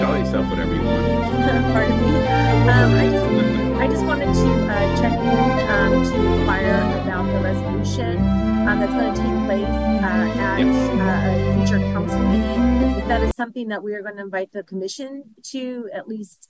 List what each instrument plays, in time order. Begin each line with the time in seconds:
Already playing: double bass section C2, cello section C2, violin section G4 E5
0.33 double bass section F1, cello section F2, viola section C4 A4, violin section A4
0.60 viola section A3
0.82 viola section A#3 A#4, violin section A#4 D5
1.22 violin section F5
1.30 double bass section E1, cello section E2, viola section C4 G4, violin section G4 G5
1.69 violin section E5
1.79 double bass section F1, cello section F2, viola section A3 A4, violin section A4 D5
2.03 violin section C5
2.27 double bass section A#1, cello section A#2, viola section D4 A#4, violin section A#4 G5
2.50 viola section A4, violin section F5
2.74 viola section D4 G4, violin section G4 E5
3.13 violin section D5
3.24 double bass section C2, cello section C3, viola section A3 F4, violin section A4 C5
3.73 viola section G3 E4, violin section G4 A#4
3.86 violin section A4
3.98 violin section G4 A#4
4.10 violin section F4
4.21 double bass section F1, cello section F2, viola section C4 F4, violin section G4 C5
4.35 violin section A4
4.46 viola section A3 A4, violin section A#4
4.59 violin section C5
4.71 double bass section F1, cello section F2, viola section D4 F4, violin section A#4 D5
4.95 viola section A#3 D4
5.09 violin section F5
5.18 double bass section E1, cello section E2, viola section A#3 A#4, violin section C5 G5
5.43 viola section C4 C5
5.57 violin section E5
5.67 double bass section F1, cello section F2, viola section A3 A4, violin section D5
5.90 viola section C4 C5, violin section C5
6.15 double bass section F1, cello section F2, viola section F4 A4, violin section A4
6.38 viola section D4 F4
6.63 double bass section F#1, cello section F#2, viola section A3 A4, violin section F#4 D#5
6.88 viola section C4 F#4, violin section D5
7.13 double bass section G1, cello section G2, viola section G3 E4, violin section E4 C5
7.39 viola section C4 G4
7.64 double bass section G1, cello section G2, viola section D4
7.90 viola section G3, cello section G3
8.03 cello section F3
8.15 double bass section C2, cello section G3, viola section E4, violin section E5 G5
8.41 cello section A3
8.64 double bass section G1, cello section B3, violin section D5
8.88 cello section C4
9.11 double bass section C2, cello section A3, viola section F4, violin section C5
9.37 viola section C4
9.60 double bass section B1, viola section D4, violin section D5 G5
9.84 cello section A3
9.98 cello section G3
10.09 double bass section A1, cello section A3, viola section E4, violin section C5 E5
10.34 cello section B3
10.57 cello section C4, viola section F#4, violin section A4 D5
10.82 violin section B4
10.96 cello section F#3
11.07 double bass section G1, cello section G3, viola section G4, violin section C5 E5
11.57 viola section G4, violin section B4 E5
11.82 cello section G3, violin section D5
11.96 cello section F3
12.06 double bass section C2, cello section G3, viola section E4, violin section C5 G5
12.31 cello section A3, viola section G4, violin section E5
12.55 double bass section C2, cello section B3, viola section E4, violin section C5 G5
12.80 cello section C4, viola section G4, violin section E5
13.03 double bass section C2, cello section A3, viola section D4, violin section A4 C5
13.27 viola section F4, violin section C5 D5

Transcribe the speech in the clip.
You call yourself whatever you want. Cool. Pardon me. Um, I just, I just wanted to uh, check in um, to inquire about the resolution um, that's going to take place uh, at yes. uh, a future council meeting. If that is something that we are going to invite the commission to at least